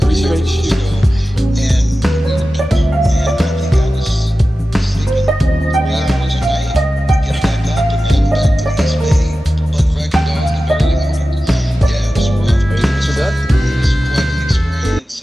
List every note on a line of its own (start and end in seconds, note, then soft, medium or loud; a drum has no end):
0.01 0.66 E1 loud
0.01 0.99 G3 soft
0.01 0.99 D4 medium
0.01 0.99 F#4 medium
0.01 0.23 G4 medium
0.01 kick loud
0.01 closed hi-hat medium
0.01 shaker medium
0.23 0.47 G#4 medium
0.23 shaker soft
0.35 shaker medium
0.35 shaker soft
0.47 1.44 G4 medium
0.58 shaker soft
0.69 1.33 G1 medium
0.69 snare loud
0.69 closed hi-hat medium
0.69 shaker medium
0.91 high conga medium
0.91 shaker soft
1.03 kick loud
1.03 closed hi-hat soft
1.03 high conga soft
1.03 low conga medium
1.03 shaker soft
1.25 shaker soft
1.35 2.00 A1 medium
1.35 2.33 G3 medium
1.35 2.33 B3 medium
1.35 2.34 C#4 medium
1.35 closed hi-hat medium
1.35 shaker medium
1.58 shaker soft
1.69 kick medium
1.69 closed hi-hat medium
1.69 high conga soft
1.69 shaker medium
1.69 shaker soft
1.92 high conga medium
1.92 shaker soft
2.02 2.68 D#2 medium
2.02 2.26 B4 medium
2.02 snare loud
2.02 closed hi-hat medium
2.02 shaker medium
2.24 2.60 C#5 medium
2.24 high conga medium
2.24 shaker soft
2.37 low conga medium
2.37 shaker soft
2.37 shaker medium
2.59 2.72 D5 medium
2.59 shaker medium
2.70 3.35 D2 loud
2.70 3.68 G3 medium
2.70 3.68 C4 soft
2.70 3.68 F4 medium
2.70 3.68 E5 loud
2.70 kick loud
2.70 closed hi-hat loud
2.70 shaker medium
2.92 3.27 F5 loud
2.92 shaker soft
3.04 kick medium
3.04 shaker medium
3.04 shaker soft
3.27 3.38 D5 loud
3.27 shaker soft
3.38 3.71 E2 loud
3.38 3.74 B4 medium
3.38 snare loud
3.38 closed hi-hat medium
3.38 shaker medium
3.60 shaker soft
3.72 4.04 C2 medium
3.72 4.70 G4 medium
3.72 kick loud
3.72 closed hi-hat soft
3.72 high conga soft
3.72 low conga medium
3.72 shaker soft
3.94 shaker medium
4.05 4.71 A1 medium
4.05 closed hi-hat medium
4.05 shaker medium
4.26 shaker soft
4.39 kick loud
4.39 closed hi-hat medium
4.39 high conga soft
4.39 shaker soft
4.39 shaker medium
4.59 high conga medium
4.59 shaker soft
4.72 5.38 G1 medium
4.72 snare loud
4.72 closed hi-hat medium
4.72 shaker medium
4.94 high conga medium
4.94 shaker medium
5.06 5.29 C5 loud
5.06 low conga medium
5.06 shaker soft
5.06 shaker medium
5.28 5.71 D#5 loud
5.28 shaker medium
5.40 6.05 D#2 loud
5.40 8.06 F3 medium
5.40 8.07 G3 soft
5.40 8.07 C4 soft
5.40 8.07 C#4 medium
5.40 kick loud
5.40 closed hi-hat loud
5.40 shaker medium
5.61 shaker soft
5.73 6.44 G5 loud
5.73 shaker soft
5.73 shaker medium
5.95 shaker soft
6.07 6.42 C2 medium
6.07 snare loud
6.07 closed hi-hat medium
6.07 shaker medium
6.28 shaker soft
6.41 6.74 A#1 medium
6.41 6.69 F5 loud
6.41 closed hi-hat medium
6.41 high conga soft
6.41 low conga medium
6.41 shaker soft
6.41 shaker medium
6.62 shaker soft
6.70 6.76 F5 medium
6.74 7.39 C#2 loud
6.74 7.11 D#5 loud
6.74 closed hi-hat medium
6.74 shaker medium
6.96 shaker soft
7.08 7.73 G5 loud
7.08 kick medium
7.08 closed hi-hat medium
7.08 high conga soft
7.08 shaker soft
7.08 shaker medium
7.30 high conga medium
7.30 shaker soft
7.42 8.07 A1 medium
7.42 snare loud
7.42 closed hi-hat medium
7.42 shaker medium
7.64 high conga medium
7.64 shaker medium
7.76 8.28 F5 loud
7.76 low conga medium
7.76 shaker medium
7.76 shaker soft
7.98 shaker medium
8.09 8.75 G#1 medium
8.09 8.59 D3 medium
8.09 8.58 G3 medium
8.09 8.59 A#3 soft
8.09 8.59 C4 soft
8.09 kick loud
8.09 closed hi-hat medium
8.09 shaker medium
8.31 8.63 D#5 medium
8.31 shaker soft
8.43 kick medium
8.43 shaker medium
8.43 shaker soft
8.65 8.78 D5 loud
8.65 shaker soft
8.77 9.42 D#2 medium
8.77 9.01 C5 medium
8.77 snare loud
8.77 closed hi-hat medium
8.77 shaker medium
9.00 9.63 A#4 medium
9.00 shaker soft
9.11 kick loud
9.11 closed hi-hat soft
9.11 high conga soft
9.11 low conga medium
9.11 shaker soft
9.33 shaker soft
9.45 10.10 D#2 medium
9.45 closed hi-hat medium
9.45 shaker medium
9.66 shaker soft
9.78 kick medium
9.78 closed hi-hat medium
9.78 high conga soft
9.78 shaker medium
9.78 shaker soft
9.99 high conga medium
9.99 shaker soft
10.11 10.77 D#2 medium
10.11 10.34 G5 loud
10.11 snare loud
10.11 closed hi-hat medium
10.11 shaker medium
10.35 10.70 F5 medium
10.35 high conga medium
10.35 shaker medium
10.46 low conga medium
10.46 shaker soft
10.46 shaker medium
10.69 10.75 D#5 loud
10.69 shaker medium
10.80 11.44 D2 loud
10.80 12.11 F3 medium
10.80 12.12 C4 soft
10.80 12.12 E4 medium
10.80 11.86 E5 loud
10.80 kick loud
10.80 closed hi-hat loud
10.80 shaker medium
11.04 shaker soft
11.13 shaker medium
11.15 shaker soft
11.37 shaker soft
11.47 11.80 B1 medium
11.47 snare loud
11.47 closed hi-hat medium
11.47 low conga medium
11.47 shaker medium
11.71 shaker medium
11.81 12.13 A1 medium
11.81 12.45 D5 medium
11.81 kick loud
11.81 closed hi-hat soft
11.81 high conga soft
11.81 low conga medium
11.81 shaker soft
11.83 shaker soft
12.04 shaker soft
12.15 12.79 G1 loud
12.15 13.46 F3 medium
12.15 13.46 G#3 medium
12.15 13.46 B3 medium
12.15 closed hi-hat medium
12.15 shaker medium
12.36 shaker soft
12.47 12.55 D#4 medium
12.47 kick medium
12.47 closed hi-hat medium
12.47 high conga soft
12.47 shaker medium
12.47 shaker soft
12.53 13.54 E4 loud
12.71 high conga medium
12.71 shaker soft
12.81 13.47 C#2 medium
12.81 snare loud
12.81 closed hi-hat medium
12.81 shaker medium
13.05 high conga medium
13.05 shaker medium
13.16 low conga medium
13.16 shaker soft
13.16 shaker medium
13.37 shaker medium
13.48 14.18 C2 medium
13.48 14.57 B2 medium
13.48 14.57 D4 medium
13.48 14.58 E4 medium
13.48 14.58 G4 medium
13.48 kick loud
13.48 closed hi-hat medium
13.48 crash medium
13.48 shaker medium
13.53 14.54 C5 loud
13.71 shaker soft
13.83 kick medium
13.83 shaker medium
13.83 shaker soft
14.05 shaker soft
14.16 14.50 D2 medium
14.16 snare loud
14.16 closed hi-hat medium
14.16 shaker medium
14.38 high conga medium
14.38 shaker soft
14.50 14.83 E2 medium
14.50 14.99 A4 medium
14.50 kick medium
14.50 closed hi-hat soft
14.50 high conga soft
14.50 low conga medium
14.50 shaker soft
14.72 shaker soft
14.83 14.99 G1 medium
14.83 14.99 B3 medium
14.83 14.99 D4 medium
14.83 14.93 D#4 medium
14.83 14.99 A4 medium
14.83 closed hi-hat medium
14.83 shaker medium
14.91 14.99 E4 medium